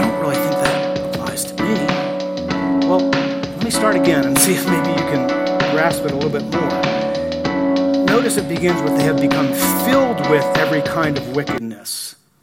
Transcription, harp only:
0.00 0.31 F#3 medium
0.00 2.12 A3 medium
0.00 0.31 B3 medium
0.00 0.31 D4 medium
0.00 0.31 E4 loud
0.31 1.57 F#3 loud
0.31 1.59 B3 medium
0.31 1.59 D4 medium
0.31 1.59 E4 loud
1.58 2.48 F#3 loud
1.58 4.66 B3 medium
1.58 2.58 D4 medium
1.58 2.50 E4 loud
2.48 3.72 F#3 medium
2.48 3.73 A3 medium
2.48 3.73 C#4 medium
2.48 3.74 E4 loud
3.73 4.64 F#3 medium
3.73 7.07 A3 medium
3.73 4.75 C#4 medium
3.73 4.67 E4 loud
4.64 4.95 F#3 loud
4.64 4.95 B3 medium
4.64 4.95 E4 loud
4.69 4.95 D4 medium
4.96 5.27 F#3 medium
4.96 5.26 B3 medium
4.96 5.26 D4 medium
4.96 5.26 E4 loud
5.28 6.52 F#3 loud
5.28 6.53 B3 medium
5.28 6.53 D4 medium
5.28 6.54 E4 loud
6.53 7.43 F#3 loud
6.53 9.61 B3 medium
6.53 7.51 D4 medium
6.53 7.45 E4 loud
7.44 8.67 F#3 medium
7.44 8.68 A3 medium
7.44 8.68 C#4 medium
7.44 8.68 E4 loud
8.68 9.59 F#3 medium
8.68 11.58 A3 medium
8.68 9.69 C#4 medium
8.68 9.61 E4 loud
9.60 9.89 F#3 loud
9.60 9.89 B3 medium
9.60 9.90 D4 medium
9.60 9.90 E4 loud
9.90 10.20 F#3 medium
9.90 10.20 B3 medium
9.90 10.21 D4 loud
9.90 10.21 E4 loud
10.21 11.47 F#3 loud
10.21 11.48 B3 medium
10.21 11.49 E4 loud
10.25 11.48 D4 medium
11.48 11.58 F#3 loud
11.48 11.58 B3 medium
11.48 11.58 D4 medium
11.48 11.58 E4 loud

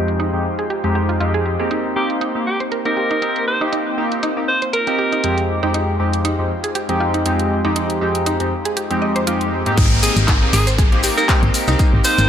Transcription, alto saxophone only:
1.96 2.09 G4 medium
2.47 2.59 G4 medium
2.86 3.45 A#4 medium
3.48 3.60 C5 medium
4.48 4.61 C5 medium
4.73 5.45 A#4 medium
10.03 10.15 G#4 loud
10.53 10.66 G#4 medium
11.18 11.28 A#4 medium
12.05 12.29 C5 loud

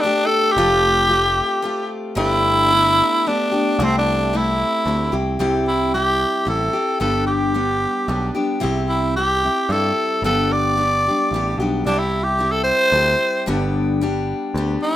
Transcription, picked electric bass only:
0.57 1.41 F1 medium
2.16 3.01 G1 loud
3.79 4.63 C2 loud
4.86 5.10 D2 medium
5.13 5.37 C2 medium
5.40 6.24 C2 medium
6.47 6.68 A1 medium
7.01 7.85 G1 medium
8.08 8.29 B1 loud
8.64 9.48 C2 medium
9.69 9.91 G2 medium
10.22 11.08 G1 medium
11.31 11.56 A1 medium
11.58 11.83 B1 medium
11.86 12.71 C2 medium
12.92 13.14 D2 medium
13.48 14.33 G1 medium
14.54 14.76 D2 medium

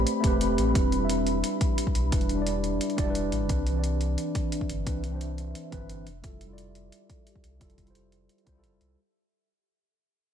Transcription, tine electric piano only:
0.00 0.20 A3 medium
0.00 0.23 C4 medium
0.00 0.25 G4 medium
0.00 0.27 B4 medium
0.00 0.24 C5 medium
0.00 0.77 D5 medium
0.20 0.72 A3 medium
0.20 0.73 C4 medium
0.25 0.74 G4 medium
0.25 0.75 B4 loud
0.74 0.97 G3 medium
0.74 0.99 D4 medium
0.74 0.99 E4 medium
0.74 1.00 B4 medium
0.98 2.09 G3 medium
0.98 2.10 D4 medium
1.02 2.11 E4 medium
1.02 2.12 E5 medium
2.11 2.34 G3 medium
2.11 2.36 D4 medium
2.11 2.37 E4 medium
2.11 2.37 B4 medium
2.35 2.95 G3 medium
2.35 2.96 D4 medium
2.40 2.97 E4 medium
2.40 2.98 D5 medium
2.96 3.02 G3 medium
2.96 3.05 D4 medium
2.96 3.05 E4 medium
2.96 3.06 D5 medium
3.04 3.46 G3 medium
3.04 3.47 D4 medium
3.08 3.48 E4 medium
3.08 3.49 B4 medium
3.48 3.71 E3 medium
3.48 3.73 C4 medium
3.48 3.74 D4 medium
3.48 3.74 B4 medium
3.72 4.83 E3 medium
3.72 4.84 C4 medium
3.77 4.85 D4 medium
3.77 4.86 D5 medium
4.85 5.08 E3 medium
4.85 5.10 C4 medium
4.85 5.11 D4 medium
4.85 5.11 B4 medium
5.09 5.69 E3 medium
5.09 5.70 C4 medium
5.14 5.71 D4 medium
5.14 5.72 C5 medium
5.71 6.05 E3 medium
5.71 6.05 C4 medium
5.71 6.06 D4 medium
5.71 6.06 B4 loud
6.22 6.45 G3 medium
6.22 6.47 E4 medium
6.22 6.48 F4 medium
6.22 6.49 A4 medium
6.47 7.57 G3 medium
6.47 7.58 E4 medium
6.51 7.60 F4 medium
6.51 7.61 D5 medium
7.59 7.82 G3 medium
7.59 7.84 E4 medium
7.59 7.85 F4 medium
7.59 7.86 A4 medium
7.84 8.43 G3 medium
7.84 8.44 E4 medium
7.88 8.46 F4 medium
7.88 8.47 C5 medium
8.45 8.51 G3 medium
8.45 8.53 E4 medium
8.45 8.54 F4 medium
8.45 8.54 C5 medium
8.52 8.94 G3 medium
8.52 8.96 E4 medium
8.57 8.97 F4 medium
8.57 8.98 A4 medium

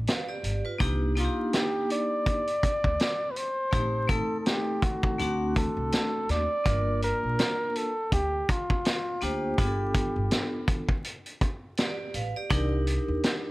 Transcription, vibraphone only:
0.08 0.28 B4 medium
0.08 0.27 F5 medium
0.29 0.63 G4 medium
0.29 0.63 D5 medium
0.65 1.00 F4 medium
0.65 0.99 B4 medium
0.78 1.10 A#3 medium
0.78 1.11 D4 medium
0.78 1.11 D#4 medium
0.78 1.12 G4 medium
1.15 2.37 A#3 medium
1.15 2.38 D4 medium
1.15 2.38 D#4 medium
1.15 1.25 F4 medium
1.25 2.42 G4 medium
3.71 4.03 A3 medium
3.71 4.03 C4 medium
3.71 4.04 D#4 medium
3.71 4.04 G4 medium
4.08 5.17 A3 medium
4.08 5.18 C4 medium
4.08 5.19 D#4 medium
4.08 5.20 A4 medium
5.18 6.40 A3 medium
5.18 6.40 C4 medium
5.18 6.41 D4 medium
5.18 6.42 F#4 medium
6.64 7.86 A#3 medium
6.64 7.87 D4 medium
6.64 7.87 F4 medium
6.64 7.87 A#4 medium
9.21 9.52 A#3 medium
9.21 9.53 D4 medium
9.21 9.53 F4 medium
9.21 9.54 C5 medium
9.58 10.79 B3 medium
9.58 10.80 D4 medium
9.58 10.80 F4 medium
9.58 9.67 G#4 medium
9.67 10.84 A4 medium
11.78 12.13 G4 medium
11.78 12.13 D5 medium
12.15 12.35 B4 soft
12.15 12.35 F5 medium
12.36 12.50 G4 medium
12.36 12.71 D5 medium
12.50 13.51 D4 medium
12.50 13.51 D#4 medium
12.50 13.51 G4 medium
12.50 13.51 A#4 medium

